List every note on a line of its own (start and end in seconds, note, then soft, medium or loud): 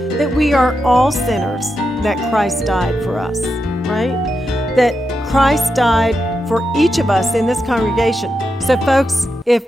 0.00 0.28 F2 medium
0.00 0.29 F3 medium
0.00 0.12 G4 medium
0.10 0.49 B3 medium
0.10 0.49 D#4 medium
0.10 0.49 F4 medium
0.10 0.32 A#4 medium
0.31 0.90 C#2 loud
0.31 1.12 C#3 medium
0.35 0.54 B4 medium
0.51 1.11 B3 medium
0.51 1.11 D#4 medium
0.51 1.12 F4 medium
0.51 0.74 C5 medium
0.77 0.96 C#5 medium
0.94 1.14 G#1 medium
0.94 1.15 D#5 medium
1.14 1.34 G#1 medium
1.14 1.95 G#3 medium
1.14 1.73 B3 medium
1.14 1.74 D#4 medium
1.14 1.74 F4 medium
1.19 1.37 F5 medium
1.36 1.94 G#1 medium
1.36 1.57 G5 medium
1.60 1.79 G#5 medium
1.76 2.15 A#3 medium
1.76 2.15 D4 medium
1.76 2.15 G4 medium
1.76 1.98 A#5 loud
1.97 2.56 D#2 medium
1.97 2.78 D#3 medium
2.03 2.21 A5 medium
2.17 2.77 A#3 medium
2.17 2.77 D4 medium
2.17 2.78 G4 medium
2.22 2.40 F5 medium
2.43 2.62 D5 medium
2.60 2.79 A#1 medium
2.60 2.81 A#4 medium
2.80 3.00 A#1 medium
2.80 3.62 A#2 medium
2.80 3.22 A#3 medium
2.80 3.22 D4 medium
2.80 3.22 G4 medium
2.86 3.42 A4 medium
3.02 3.60 A#1 medium
3.43 3.81 D#4 medium
3.43 3.81 F#4 medium
3.43 3.82 A4 medium
3.63 4.22 F2 medium
3.63 4.44 F3 medium
3.84 4.43 D#4 medium
3.84 4.43 F#4 medium
3.84 4.44 A4 medium
4.10 4.28 F#5 medium
4.25 4.45 C2 medium
4.25 4.65 D#5 medium
4.47 4.66 C2 medium
4.47 5.28 C3 medium
4.47 4.88 D#4 medium
4.47 4.88 F#4 medium
4.47 4.89 A4 medium
4.68 5.26 C2 medium
4.68 4.88 C5 medium
4.91 5.10 D#5 medium
5.09 5.47 D4 medium
5.09 5.47 F4 medium
5.09 5.47 A4 medium
5.30 5.88 A#1 loud
5.30 6.10 A#3 medium
5.30 5.52 A5 loud
5.50 6.09 D4 medium
5.50 6.09 F4 medium
5.50 6.10 A4 medium
5.50 5.90 F5 medium
5.92 6.11 F2 medium
5.92 6.13 D5 medium
6.12 6.31 F2 medium
6.12 6.93 F3 medium
6.12 6.53 D4 medium
6.12 6.54 F4 medium
6.12 6.54 A4 medium
6.16 6.34 F5 medium
6.32 6.91 F2 medium
6.57 6.75 A#5 medium
6.74 7.13 A#3 medium
6.74 7.13 F4 medium
6.74 7.13 A4 medium
6.74 7.14 A5 medium
6.95 7.53 G1 medium
6.95 7.76 G3 medium
7.15 7.75 A#3 medium
7.15 7.75 F4 medium
7.15 7.75 A4 medium
7.15 7.37 F5 medium
7.41 7.59 A5 medium
7.57 7.77 D2 medium
7.77 7.98 C2 medium
7.77 8.58 C3 medium
7.77 8.36 A#3 medium
7.77 8.36 E4 medium
7.77 8.37 G4 medium
7.81 8.00 A#5 medium
7.99 8.57 G2 medium
7.99 8.37 G5 medium
8.40 8.78 A3 medium
8.40 8.78 E4 medium
8.40 8.78 G4 medium
8.40 8.61 E5 medium
8.60 9.19 F2 medium
8.60 9.41 F3 medium
8.60 8.75 G5 medium
8.81 9.40 A3 medium
8.81 9.40 E4 medium
8.81 9.40 G4 medium
9.23 9.42 C2 medium